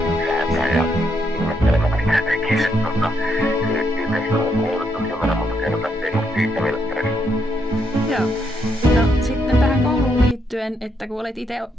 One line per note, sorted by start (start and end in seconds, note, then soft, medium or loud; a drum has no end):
0.00 1.46 B3 medium
0.00 1.57 E4 medium
0.00 1.46 G#4 medium
0.00 1.57 G#4 medium
0.05 0.13 E2 soft
0.05 0.13 G#3 soft
0.49 0.57 E2 soft
0.49 0.58 G#3 soft
0.72 0.80 E2 medium
0.72 0.93 B3 medium
0.94 1.02 E2 soft
0.94 1.03 G#3 soft
1.39 1.47 E2 soft
1.39 1.48 G#3 soft
1.61 1.82 A1 medium
1.61 1.69 A2 medium
1.61 1.82 C#4 soft
1.61 5.19 C#4 soft
1.61 5.18 E4 medium
1.61 5.19 A4 soft
1.61 5.19 A4 medium
1.61 taiko soft
2.05 2.13 A2 soft
2.05 2.14 E3 soft
2.50 2.58 A2 soft
2.50 2.71 C#4 soft
2.72 2.80 A2 soft
2.72 2.82 A3 soft
2.95 3.03 A2 soft
2.95 3.04 E3 soft
3.40 3.48 A2 soft
3.40 3.61 C#4 soft
3.62 3.70 A2 soft
3.62 3.71 A3 soft
4.08 4.16 A2 soft
4.08 4.17 A3 soft
4.31 4.39 A2 soft
4.31 4.52 C#4 soft
4.53 4.62 A2 soft
4.53 4.61 A3 soft
4.99 5.07 A2 soft
4.99 5.07 A3 soft
5.21 5.43 A1 soft
5.21 5.31 A2 soft
5.21 8.49 C#4 soft
5.21 5.43 C#4 soft
5.21 8.61 E4 soft
5.21 8.49 A4 soft
5.21 8.61 A4 soft
5.21 cymbal swell soft
5.67 5.75 A2 soft
5.67 5.76 E3 soft
6.13 6.21 A2 soft
6.13 6.34 C#4 soft
6.36 6.44 A2 soft
6.36 6.44 A3 soft
6.57 6.66 A2 soft
6.57 6.65 E3 soft
7.03 7.12 A2 soft
7.03 7.25 C#4 soft
7.25 7.35 A2 soft
7.25 7.33 A3 soft
7.70 7.80 A2 soft
7.70 7.78 A3 soft
7.93 8.03 A2 soft
7.93 8.15 C#4 soft
8.16 8.26 A2 soft
8.16 8.24 A3 soft
8.62 8.71 A2 soft
8.62 8.70 A3 soft
8.83 9.06 G#1 medium
8.83 9.04 B3 medium
8.83 10.31 B3 medium
8.83 9.71 D#4 medium
8.83 10.31 G#4 medium
8.83 10.31 B4 medium
8.83 9.06 B4 medium
8.83 10.31 D#5 medium
8.83 taiko medium
8.83 impact medium
9.05 9.15 G#1 soft
9.05 9.13 B3 soft
9.05 9.15 B4 soft
9.51 9.60 G#1 medium
9.51 9.72 B3 medium
9.51 9.73 B4 soft
9.51 taiko medium
9.73 9.83 G#1 soft
9.73 9.81 B3 soft
9.73 10.31 B3 medium
9.73 9.82 B4 soft
9.96 10.06 G#1 soft
9.96 10.04 B3 soft
9.96 10.05 B4 soft
10.18 10.28 G#1 medium
10.18 10.27 G#1 medium
10.18 10.31 B3 soft
10.18 10.31 B4 soft
10.18 taiko medium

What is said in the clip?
sääntää ja ihmettelemään, mitä tekisi. Että, tota, kyllä tässä on niin muutettu sen verran monta kertaa, että ei musta siitä vielä stressi. Joo. No sitten tähän kouluun liittyen, että kun olet itse